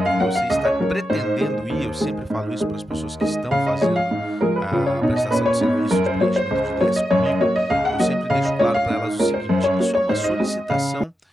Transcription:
honky-tonk piano
Already playing: F#2
0.06 F5
0.20 F#3 C#4 A#4 F#5
0.35 F5
0.50 C#2 D#5
0.65 C#5
0.80 F#3 C#4 A#4
1.10 G#2 C5
1.40 D#3 G#3 G#4
1.70 D#2
2.00 D#3 G#3 G#4
2.30 G#2
2.60 D#3 G#3 G#4
2.91 D#2
3.21 D#3 G#3 G#4 D#5
3.51 C#3 F5
3.66 D#5
3.81 F3 G#3 G#4 C#5
3.96 F5
4.11 G#2
4.41 F3 G#3 G#4 A#4
4.56 B4
4.71 C#3 F4
4.86 C#5
5.01 B2 D#4
5.16 D#5
5.31 A#2 C#4 B4
5.46 C#5
5.61 G#2 B3
5.91 F#2 A#4
6.06 C5
6.21 F#3 A#3 F#4 C#5
6.36 C5
6.51 C#2
6.81 F#3 A#3 F#4 C#5
6.96 D#5
7.11 F#2 C#5
7.26 D#5
7.41 F#3 A#3 F#4 C#5
7.56 D#5
7.70 C#2 F5
7.85 F#5
8.00 F#3 A#3 F#4 D#5
8.30 C#3 F5
8.45 D#5
8.59 G#3 C#4 F4 C#5
8.74 F5
8.90 G#2
9.19 G#3 C#4 F4 A#4
9.34 C5
9.49 F#2
9.64 C#5
9.79 A#3 C#4 F#4
9.95 C#5
10.09 G#2 C5
10.24 D#5
10.40 G#3 C4 F#4
10.70 C#3 F5
11.00 G#3 C#4

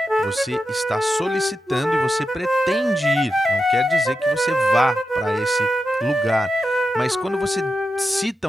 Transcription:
flute
0.09 A4
0.23 B4
0.36 C#5
0.51 A4
0.65 B4
0.94 A4
1.24 G4
1.68 F#4
1.82 A4
2.27 B4
2.42 C5
2.72 D5
3.02 E5
3.16 F#5
3.31 G5
3.45 E5
3.59 F#5
3.90 E5
4.06 C5
4.21 D5
4.36 B4
4.50 C5
4.79 B4
4.95 C5
5.09 B4
5.24 A4
5.38 B4
5.85 C5
6.01 D5
6.30 E5
6.63 B4
6.95 A4
7.12 F#4
7.26 G4

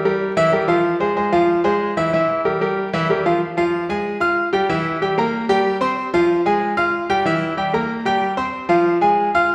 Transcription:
grand piano
0.05 G3 G4 A#4
0.37 E3 E4 E5
0.52 G3 G4 A#4
0.68 F3 F4 F5
1.00 G#3 G#4 C5
1.16 G#3 G#4 C5
1.32 F3 F4 F5
1.64 G#3 G#4 C5
1.97 E3 E4 E5
2.13 E3 E4 E5
2.45 G3 G4 A#4
2.61 G3 G4 A#4
2.93 E3 E4 E5
3.09 G3 G4 A#4
3.25 F3 F4 F5
3.57 F3 F4 F5
3.89 G#3 G#4 G#5
4.20 F4 F5 F6
4.53 G3 G4 G5
4.69 E3 E4 E5
5.02 G3 G4 G5
5.18 A#3 A#4 A#5
5.49 G3 G4 G5
5.81 C4 C5 C6
6.14 F3 F4 F5
6.46 G#3 G#4 G#5
6.77 F4 F5 F6
7.10 G3 G4 G5
7.25 E3 E4 E5
7.57 G3 G4 G5
7.74 A#3 A#4 A#5
8.05 G3 G4 G5
8.37 C4 C5 C6
8.69 F3 F4 F5
9.01 G#3 G#4 G#5
9.35 F4 F5 F6

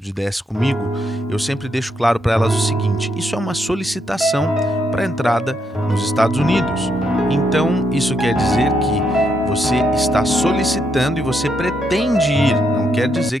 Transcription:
harp
0.55 G#2 B3
0.60 F4 G#4
2.35 G#2
2.40 A#3
2.45 E4
2.50 F#4
4.20 E5
4.40 G#2 B3
4.48 D#4
4.56 D#5
5.24 C#5
5.75 G#2 B3
5.82 D#4
5.90 B4
6.38 B1 B3
6.46 C#4
6.50 D#4 A#4
7.01 B1
7.06 B3
7.10 C#4
7.14 D#4
7.18 G#4
8.19 G#5
8.35 C#2
8.40 B3 C#4
8.48 D#4 F#5
8.99 C#2 B3
9.06 C#4 D#4
9.14 E5
9.64 C#2 B3
9.72 C#4 D#4
9.79 D#5
10.29 C#2
10.33 A#3
10.38 C#4 E4
10.46 C#5
11.31 B4
11.47 A#4
11.65 B4
11.81 C#5
12.00 D#5
12.15 E5
12.34 G#2
12.39 A#3
12.43 B3 D#4
12.51 D#5
13.16 C#5

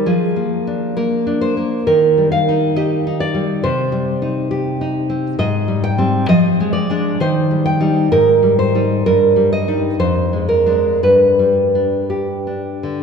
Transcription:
nylon-string guitar
0.06 F3 G#4
0.36 A#3
0.67 D4
0.97 A#3 A#4
1.27 D4
1.41 C5
1.57 A#3
1.87 D#3 A#4
2.17 G3
2.32 F5
2.49 D#4
2.76 G4 D#5
3.07 D#4
3.20 D5
3.34 G3
3.64 C3 C5
3.92 G3
4.22 D#4
4.51 G4
4.81 D#4
5.10 C4
5.39 G#2 D#5
5.68 G3
5.84 G5
5.98 G3 C4
6.29 F3 D#5
6.60 G#3
6.73 D5
6.90 G#3 D4
7.20 D#3 C5
7.51 G3
7.66 G5
7.80 G3 D#4
8.12 G#2 A#4
8.43 G3
8.59 C5
8.75 G3 D#4
9.06 G2 A#4
9.36 G3
9.53 D#5
9.68 G3 D#4
10.00 F2 C5
10.33 G#3
10.49 A#4
10.66 G#3 D4
11.03 G2 B4
11.39 G3
11.75 D4
12.10 G4
12.47 D4
12.83 D3

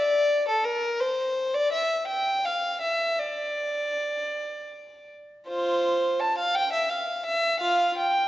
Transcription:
violin
Already playing: D5
0.49 A4
0.64 A#4
1.00 C5
1.54 D5
1.73 E5
2.08 G5
2.45 F5
2.81 E5
3.19 D5
5.48 F4 C5
6.20 A5
6.38 F5
6.55 G5
6.73 E5
6.90 F5
7.26 E5
7.61 F4 F5
7.98 G5

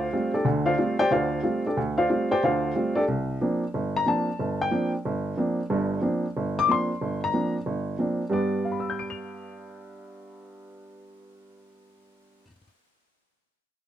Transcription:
upright piano
Already playing: F4 C5 D5 F5
0.13 G3 A3 C4 F4
0.34 D4 G4 A4 D5
0.45 D2 D3
0.66 F4 C5 D5 F5
0.78 G3 A3 C4 F4
0.99 G4 C5 D5 G5
1.11 D2 D3 F4 C5 D5 F5
1.43 G3 A3 C4 F4
1.66 D4 G4 A4 D5
1.77 D2
1.98 F4 C5 D5 F5
2.09 G3 A3 C4 F4
2.31 G4 C5 D5 G5
2.44 D2 D3 F4 C5 D5 F5
2.75 G3 A3 C4 F4
2.95 D4 G4 A4 D5
3.08 C2
3.41 F3 A#3 C4 D4
3.74 G1
3.96 A#5
4.06 F3 A#3 C4 D4 A5
4.39 G1
4.61 G5
4.71 F3 A#3 C4 D4
5.05 G1
5.37 F3 A#3 C4 D4
5.70 G1 G2
6.01 F3 A#3 C4 D4
6.37 G1
6.59 D6
6.68 F3 A#3 C4 D4 C6
7.01 G1
7.24 A#5
7.34 F3 A#3 C4 D4
7.66 G1
7.99 F3 A#3 C4 D4
8.30 G2 G3 B3 D4 D5
8.65 F5
8.72 B5
8.80 E6
8.90 G6
8.99 D7
9.10 F7

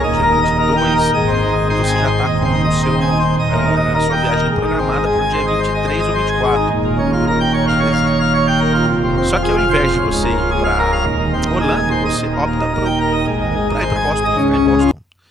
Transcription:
pipe organ
0.04 D#1 D#2 D#5
0.17 A#3
0.23 A#4
0.31 D#4
0.41 D#5
0.59 D#4 A#4
0.73 A#3
0.77 G5
0.86 D#4
0.96 A#4
1.14 G#1 G#2 D#5
1.28 C4
1.33 C5
1.43 D#4
1.52 D#5
1.70 D#4 C5
1.83 C4
1.87 G#5
1.97 D#4
2.07 C5
2.26 D#1 D#2 D#5
2.41 C4 C5
2.54 D#4
2.64 D#5
2.83 D#4 C5
2.97 C4
3.01 G#5
3.11 D#4
3.19 C5
3.39 D#1 D#2 D#5
3.52 A#3
3.58 A#4
3.66 D#4
3.76 D#5
3.94 D#4 A#4
4.09 A#3 G5
4.23 D#4
4.31 A#4
4.50 G#1 G#2
4.65 D#3
4.79 C4
4.92 D#4
5.06 G#4
5.19 G#5
5.33 C5
5.47 D#5
5.60 C5
5.74 D#5
5.87 C5
6.00 D#5
6.15 C5
6.28 G#5
6.42 G#4
6.56 D#4
6.70 D#1 D#2
6.85 A#2
6.98 C#4
7.13 F4
7.27 A#4
7.40 G5
7.54 C#5
7.68 F5
7.80 C#5
7.93 F5
8.06 C#5
8.20 F5
8.34 C#5
8.47 G5
8.60 A#4
8.74 F4
8.88 F1 F2
9.04 C3
9.17 C4
9.31 F4
9.44 G#4
9.57 F5
9.70 C5
9.85 F5
9.98 C#1 C#2
10.12 G#2
10.24 A#3
10.38 F4
10.51 G#4
10.64 F5
10.79 A#4
10.92 F5
11.05 D#1 D#2
11.19 D#3
11.33 C4
11.47 D#4
11.61 G#4
11.76 G#5
11.91 C5
12.05 D#5
12.19 D#1 D#2
12.33 A#2
12.47 A#3
12.60 D#4
12.74 A#4
12.86 G5
13.00 A#4
13.13 D#5
13.27 G#1 G#2
13.41 D#3
13.54 G#3
13.69 D#4
13.82 C5
13.96 G#5
14.10 G#4
14.25 D#5
14.37 C#2 C#3
14.53 C#4
14.67 G#3
14.81 F4

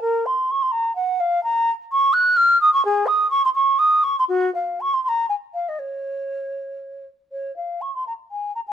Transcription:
flute
0.01 A#4
0.26 C6
0.51 C#6
0.62 C6
0.71 A#5
0.96 F#5
1.20 F5
1.43 A#5
1.92 C#6
2.13 F#6
2.36 F6
2.61 D#6
2.73 C#6
2.85 G#4
3.07 D#6
3.30 C#6
3.45 C6
3.55 C#6
3.79 D#6
4.03 C#6
4.19 C6
4.29 F#4
4.55 F5
4.81 C#6
4.93 C6
5.04 C6
5.08 A#5
5.29 G#5
5.54 F5
5.68 D#5
5.79 C#5
7.32 C#5
7.56 F5
7.81 C#6
7.95 C6
8.07 A#5
8.31 G#5
8.55 A#5
8.67 G#5

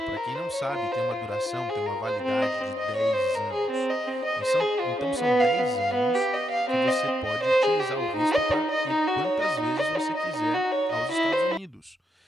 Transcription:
violin
Already playing: E4
0.16 A#4
0.35 C5
0.53 C#5
0.72 F4
0.91 C5
1.11 F4
1.31 C5
1.49 F4
1.69 G#4
1.86 A#4
2.06 C5
2.22 C4
2.42 D#5
2.61 C4
2.79 D#5
2.96 C#5
3.14 C5
3.35 A#4
3.52 G#4
3.71 C4
3.89 D#5
4.07 C4
4.25 D#5
4.44 C5
4.60 G#4
4.80 F4
5.00 C#4
5.19 B3
5.40 F5
5.59 B3
5.78 F5
5.94 B3
6.14 G4
6.33 D#5
6.51 F5
6.70 C4
6.88 D#5
7.08 C4
7.26 D#5
7.43 C5
7.63 G#4
7.80 G4
7.98 F4
8.16 D#4
8.35 D#5
8.54 D#4
8.71 D#5
8.90 D#4
9.07 F#4
9.24 C#5
9.41 D#5
9.60 D#4
9.80 D#5
9.97 D#4
10.17 D#5
10.37 D#4
10.54 F#4
10.72 C#5
10.92 D#5
11.12 E4
11.32 C5
11.51 E4

